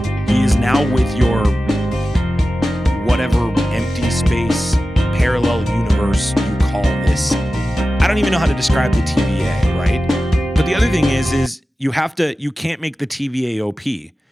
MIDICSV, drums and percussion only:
0, 0, Header, 1, 2, 480
1, 0, Start_track
1, 0, Tempo, 467290
1, 289, Time_signature, 4, 2, 24, 8
1, 11774, End_track
2, 0, Start_track
2, 0, Title_t, "Drums"
2, 38, Note_on_c, 9, 42, 67
2, 141, Note_off_c, 9, 42, 0
2, 287, Note_on_c, 9, 42, 81
2, 390, Note_off_c, 9, 42, 0
2, 526, Note_on_c, 9, 42, 71
2, 527, Note_on_c, 9, 36, 83
2, 629, Note_off_c, 9, 42, 0
2, 630, Note_off_c, 9, 36, 0
2, 760, Note_on_c, 9, 38, 98
2, 765, Note_on_c, 9, 42, 81
2, 863, Note_off_c, 9, 38, 0
2, 867, Note_off_c, 9, 42, 0
2, 999, Note_on_c, 9, 42, 79
2, 1008, Note_on_c, 9, 36, 85
2, 1101, Note_off_c, 9, 42, 0
2, 1111, Note_off_c, 9, 36, 0
2, 1246, Note_on_c, 9, 36, 78
2, 1247, Note_on_c, 9, 42, 72
2, 1349, Note_off_c, 9, 36, 0
2, 1349, Note_off_c, 9, 42, 0
2, 1488, Note_on_c, 9, 36, 78
2, 1491, Note_on_c, 9, 42, 60
2, 1591, Note_off_c, 9, 36, 0
2, 1594, Note_off_c, 9, 42, 0
2, 1737, Note_on_c, 9, 42, 63
2, 1739, Note_on_c, 9, 38, 99
2, 1840, Note_off_c, 9, 42, 0
2, 1841, Note_off_c, 9, 38, 0
2, 1966, Note_on_c, 9, 46, 68
2, 2069, Note_off_c, 9, 46, 0
2, 2210, Note_on_c, 9, 42, 77
2, 2213, Note_on_c, 9, 36, 104
2, 2313, Note_off_c, 9, 42, 0
2, 2316, Note_off_c, 9, 36, 0
2, 2455, Note_on_c, 9, 36, 86
2, 2455, Note_on_c, 9, 42, 70
2, 2558, Note_off_c, 9, 36, 0
2, 2558, Note_off_c, 9, 42, 0
2, 2695, Note_on_c, 9, 38, 99
2, 2700, Note_on_c, 9, 42, 80
2, 2798, Note_off_c, 9, 38, 0
2, 2802, Note_off_c, 9, 42, 0
2, 2931, Note_on_c, 9, 42, 76
2, 2936, Note_on_c, 9, 36, 89
2, 3034, Note_off_c, 9, 42, 0
2, 3039, Note_off_c, 9, 36, 0
2, 3175, Note_on_c, 9, 36, 82
2, 3180, Note_on_c, 9, 42, 73
2, 3277, Note_off_c, 9, 36, 0
2, 3283, Note_off_c, 9, 42, 0
2, 3415, Note_on_c, 9, 36, 83
2, 3417, Note_on_c, 9, 38, 36
2, 3418, Note_on_c, 9, 42, 63
2, 3518, Note_off_c, 9, 36, 0
2, 3520, Note_off_c, 9, 38, 0
2, 3521, Note_off_c, 9, 42, 0
2, 3664, Note_on_c, 9, 42, 61
2, 3666, Note_on_c, 9, 38, 91
2, 3767, Note_off_c, 9, 42, 0
2, 3768, Note_off_c, 9, 38, 0
2, 3890, Note_on_c, 9, 46, 69
2, 3992, Note_off_c, 9, 46, 0
2, 4136, Note_on_c, 9, 42, 81
2, 4238, Note_off_c, 9, 42, 0
2, 4378, Note_on_c, 9, 36, 88
2, 4382, Note_on_c, 9, 42, 68
2, 4481, Note_off_c, 9, 36, 0
2, 4485, Note_off_c, 9, 42, 0
2, 4621, Note_on_c, 9, 38, 98
2, 4626, Note_on_c, 9, 42, 83
2, 4724, Note_off_c, 9, 38, 0
2, 4728, Note_off_c, 9, 42, 0
2, 4855, Note_on_c, 9, 42, 76
2, 4860, Note_on_c, 9, 36, 87
2, 4958, Note_off_c, 9, 42, 0
2, 4963, Note_off_c, 9, 36, 0
2, 5097, Note_on_c, 9, 36, 78
2, 5105, Note_on_c, 9, 42, 73
2, 5200, Note_off_c, 9, 36, 0
2, 5207, Note_off_c, 9, 42, 0
2, 5337, Note_on_c, 9, 36, 80
2, 5337, Note_on_c, 9, 38, 33
2, 5337, Note_on_c, 9, 42, 62
2, 5439, Note_off_c, 9, 38, 0
2, 5440, Note_off_c, 9, 36, 0
2, 5440, Note_off_c, 9, 42, 0
2, 5582, Note_on_c, 9, 42, 67
2, 5583, Note_on_c, 9, 38, 96
2, 5684, Note_off_c, 9, 42, 0
2, 5686, Note_off_c, 9, 38, 0
2, 5814, Note_on_c, 9, 42, 69
2, 5917, Note_off_c, 9, 42, 0
2, 6059, Note_on_c, 9, 42, 83
2, 6062, Note_on_c, 9, 36, 108
2, 6162, Note_off_c, 9, 42, 0
2, 6165, Note_off_c, 9, 36, 0
2, 6301, Note_on_c, 9, 42, 70
2, 6302, Note_on_c, 9, 36, 84
2, 6404, Note_off_c, 9, 42, 0
2, 6405, Note_off_c, 9, 36, 0
2, 6539, Note_on_c, 9, 38, 103
2, 6543, Note_on_c, 9, 42, 84
2, 6641, Note_off_c, 9, 38, 0
2, 6646, Note_off_c, 9, 42, 0
2, 6778, Note_on_c, 9, 42, 72
2, 6785, Note_on_c, 9, 36, 89
2, 6881, Note_off_c, 9, 42, 0
2, 6888, Note_off_c, 9, 36, 0
2, 7023, Note_on_c, 9, 36, 79
2, 7027, Note_on_c, 9, 42, 72
2, 7126, Note_off_c, 9, 36, 0
2, 7130, Note_off_c, 9, 42, 0
2, 7263, Note_on_c, 9, 36, 83
2, 7268, Note_on_c, 9, 38, 32
2, 7269, Note_on_c, 9, 42, 62
2, 7366, Note_off_c, 9, 36, 0
2, 7371, Note_off_c, 9, 38, 0
2, 7372, Note_off_c, 9, 42, 0
2, 7510, Note_on_c, 9, 42, 64
2, 7511, Note_on_c, 9, 38, 93
2, 7613, Note_off_c, 9, 42, 0
2, 7614, Note_off_c, 9, 38, 0
2, 7736, Note_on_c, 9, 46, 68
2, 7838, Note_off_c, 9, 46, 0
2, 7979, Note_on_c, 9, 42, 81
2, 8081, Note_off_c, 9, 42, 0
2, 8216, Note_on_c, 9, 42, 76
2, 8219, Note_on_c, 9, 36, 88
2, 8319, Note_off_c, 9, 42, 0
2, 8322, Note_off_c, 9, 36, 0
2, 8454, Note_on_c, 9, 38, 98
2, 8459, Note_on_c, 9, 42, 82
2, 8557, Note_off_c, 9, 38, 0
2, 8561, Note_off_c, 9, 42, 0
2, 8684, Note_on_c, 9, 42, 78
2, 8696, Note_on_c, 9, 36, 84
2, 8787, Note_off_c, 9, 42, 0
2, 8799, Note_off_c, 9, 36, 0
2, 8932, Note_on_c, 9, 36, 79
2, 8935, Note_on_c, 9, 42, 74
2, 9035, Note_off_c, 9, 36, 0
2, 9038, Note_off_c, 9, 42, 0
2, 9172, Note_on_c, 9, 36, 84
2, 9173, Note_on_c, 9, 38, 34
2, 9174, Note_on_c, 9, 42, 63
2, 9275, Note_off_c, 9, 36, 0
2, 9276, Note_off_c, 9, 38, 0
2, 9277, Note_off_c, 9, 42, 0
2, 9420, Note_on_c, 9, 42, 63
2, 9421, Note_on_c, 9, 38, 94
2, 9522, Note_off_c, 9, 42, 0
2, 9524, Note_off_c, 9, 38, 0
2, 9647, Note_on_c, 9, 46, 69
2, 9749, Note_off_c, 9, 46, 0
2, 9891, Note_on_c, 9, 36, 104
2, 9891, Note_on_c, 9, 42, 83
2, 9994, Note_off_c, 9, 36, 0
2, 9994, Note_off_c, 9, 42, 0
2, 10130, Note_on_c, 9, 36, 84
2, 10130, Note_on_c, 9, 42, 73
2, 10233, Note_off_c, 9, 36, 0
2, 10233, Note_off_c, 9, 42, 0
2, 10367, Note_on_c, 9, 38, 102
2, 10372, Note_on_c, 9, 42, 81
2, 10470, Note_off_c, 9, 38, 0
2, 10475, Note_off_c, 9, 42, 0
2, 10601, Note_on_c, 9, 42, 76
2, 10608, Note_on_c, 9, 36, 87
2, 10704, Note_off_c, 9, 42, 0
2, 10711, Note_off_c, 9, 36, 0
2, 10846, Note_on_c, 9, 36, 83
2, 10850, Note_on_c, 9, 42, 75
2, 10948, Note_off_c, 9, 36, 0
2, 10953, Note_off_c, 9, 42, 0
2, 11085, Note_on_c, 9, 36, 86
2, 11090, Note_on_c, 9, 42, 62
2, 11188, Note_off_c, 9, 36, 0
2, 11193, Note_off_c, 9, 42, 0
2, 11327, Note_on_c, 9, 42, 66
2, 11328, Note_on_c, 9, 38, 96
2, 11429, Note_off_c, 9, 42, 0
2, 11431, Note_off_c, 9, 38, 0
2, 11561, Note_on_c, 9, 46, 69
2, 11663, Note_off_c, 9, 46, 0
2, 11774, End_track
0, 0, End_of_file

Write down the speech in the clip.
He is now with your whatever empty space parallel universe you call this. I don't even know how to describe the TVA, right? But the other thing is is you have to you can't make the TVA OP